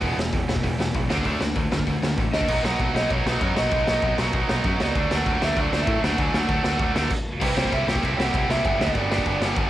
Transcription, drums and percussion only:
0.02 kick, open hi-hat
0.19 snare
0.33 kick, open hi-hat
0.49 snare
0.56 kick
0.64 kick, open hi-hat
0.80 snare
0.94 kick, open hi-hat
1.10 snare
1.18 kick
1.24 kick, open hi-hat
1.41 snare
1.55 kick, open hi-hat
1.72 snare
1.79 kick
1.87 kick, open hi-hat
2.03 snare
2.17 kick, open hi-hat
2.33 snare
2.41 kick
2.48 kick, crash
2.65 snare
2.80 kick, crash
2.96 snare
3.10 kick, crash
3.27 snare
3.41 kick, crash
3.56 snare
3.71 kick, crash
3.87 snare
4.02 kick, crash
4.18 snare
4.33 kick, crash
4.49 snare
4.64 kick, crash
4.80 snare
4.95 kick, crash
5.11 snare
5.26 kick, crash
5.42 snare
5.57 kick, crash
5.73 snare
5.87 kick, crash
6.04 snare
6.18 kick, crash
6.34 snare
6.49 kick, crash
6.64 snare
6.79 kick, crash
6.96 snare
7.11 kick, crash
7.41 kick, crash
7.58 snare
7.64 kick
7.72 kick, ride
7.89 snare
7.96 kick
8.03 kick, ride
8.20 snare
8.34 kick, ride
8.50 snare
8.65 kick, ride
8.81 snare
8.88 kick
8.95 kick, ride
9.11 snare
9.18 kick
9.25 kick, ride
9.42 snare
9.56 kick, ride

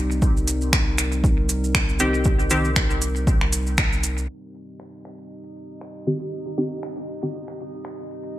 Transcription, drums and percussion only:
0.11 maracas
0.22 kick, maracas
0.37 maracas
0.48 closed hi-hat, maracas
0.61 maracas
0.73 finger snap, kick, maracas
0.98 finger snap, closed hi-hat, maracas
1.12 maracas
1.24 kick, maracas
1.49 closed hi-hat, maracas
1.64 maracas
1.75 finger snap, kick, maracas
1.89 maracas
1.99 closed hi-hat, maracas
2.14 maracas
2.24 kick, maracas
2.39 maracas
2.50 closed hi-hat, maracas
2.65 maracas
2.76 finger snap, kick, maracas
2.90 maracas
3.02 closed hi-hat, maracas
3.16 maracas
3.27 kick, maracas
3.41 finger snap
3.53 closed hi-hat, maracas
3.67 maracas
3.78 finger snap, kick, maracas
3.93 maracas
4.03 closed hi-hat, maracas
4.18 maracas
4.29 maracas
4.43 maracas
4.54 maracas
4.69 maracas
4.80 finger snap
5.04 finger snap, maracas
5.30 maracas
5.56 maracas
5.70 maracas
5.81 finger snap
5.96 maracas
6.07 maracas
6.22 maracas
6.33 maracas
6.47 maracas
6.58 maracas
6.72 maracas
6.83 finger snap
7.07 maracas
7.23 maracas
7.34 maracas
7.48 finger snap
7.60 maracas
7.73 maracas
7.85 finger snap
7.99 maracas
8.11 maracas
8.25 maracas
8.35 maracas

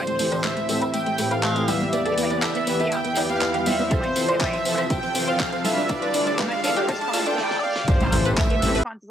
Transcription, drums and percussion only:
0.07 closed hi-hat, tambourine
0.19 open hi-hat, tambourine
0.32 closed hi-hat, tambourine, cowbell
0.44 clap, closed hi-hat, tambourine
0.57 closed hi-hat, tambourine
0.69 open hi-hat, tambourine
0.82 closed hi-hat, tambourine
0.94 closed hi-hat, tambourine
1.06 closed hi-hat, tambourine
1.18 open hi-hat, tambourine
1.31 closed hi-hat, tambourine
1.43 clap, closed hi-hat, tambourine
1.56 closed hi-hat, tambourine
1.68 open hi-hat, tambourine, high conga
1.80 tambourine, high conga
1.92 closed hi-hat, tambourine
2.06 closed hi-hat, tambourine
2.18 open hi-hat, tambourine
2.30 closed hi-hat, tambourine, cowbell
2.42 clap, closed hi-hat, tambourine
2.55 closed hi-hat, tambourine
2.67 open hi-hat, tambourine
2.80 closed hi-hat, tambourine
2.92 closed hi-hat, tambourine
3.04 closed hi-hat, tambourine
3.15 open hi-hat, tambourine, cowbell
3.29 closed hi-hat, tambourine
3.41 clap, closed hi-hat, tambourine
3.54 closed hi-hat, tambourine
3.66 open hi-hat, tambourine, high conga
3.78 tambourine, cowbell, high conga
3.91 kick, closed hi-hat, tambourine
4.03 closed hi-hat, tambourine
4.16 open hi-hat, tambourine
4.28 closed hi-hat, tambourine, cowbell
4.40 kick, clap, closed hi-hat, tambourine
4.53 closed hi-hat, tambourine
4.65 open hi-hat, tambourine
4.78 closed hi-hat, tambourine
4.90 kick, closed hi-hat, tambourine
5.03 closed hi-hat, tambourine
5.15 open hi-hat, tambourine
5.28 closed hi-hat, tambourine
5.40 kick, clap, closed hi-hat, tambourine
5.53 closed hi-hat, tambourine
5.64 open hi-hat, tambourine, high conga
5.77 tambourine, high conga
5.89 kick, closed hi-hat, tambourine
6.02 closed hi-hat, tambourine
6.14 open hi-hat, tambourine
6.27 closed hi-hat, tambourine, cowbell
6.38 kick, clap, closed hi-hat, tambourine
6.51 closed hi-hat, tambourine
6.64 open hi-hat, tambourine
6.76 closed hi-hat, tambourine
6.89 kick, closed hi-hat, tambourine
7.01 closed hi-hat, tambourine
7.13 open hi-hat, tambourine, cowbell
7.26 closed hi-hat, tambourine
7.38 snare
7.51 snare
7.76 snare
7.88 kick, closed hi-hat, tambourine, cowbell
8.01 closed hi-hat, tambourine, high conga
8.12 open hi-hat, tambourine
8.25 closed hi-hat, tambourine
8.37 kick, clap, closed hi-hat, tambourine
8.50 closed hi-hat, tambourine
8.62 open hi-hat, tambourine, high conga
8.75 open hi-hat, tambourine

